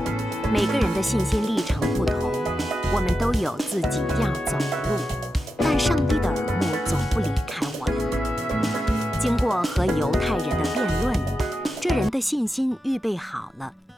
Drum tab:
HH |xxxx-xoxxxxx-xxx|xxxx-xoxxxxx-xxx|xxxx-xoxxxxx----|xxxx-xoxxxxx-xxx|
SD |----o-----o-o-o-|----o-----o-o---|----o--o--o-o---|----o--o----o---|
T1 |----------------|----------------|-------------o--|----------------|
T2 |----------------|----------------|--------------o-|----------------|
FT |----------------|----------------|---------------o|----------------|
BD |------o---o--o--|o-------o-o---o-|----------o-----|o-------o-o---o-|

HH |xxxx-xoxxxxx-xxx|xxxx-xoxxxxx-xxx|
SD |----o-------o---|----o-----o-o--o|
T1 |----------------|----------------|
T2 |----------------|----------------|
FT |----------------|----------------|
BD |------o---o--o--|o-------o-o---o-|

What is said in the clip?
每个人的信心历程不同，我们都有自己要走的路，但上帝的耳目总不离开我们。经过和犹太人的辩论，这人的信心预备好了，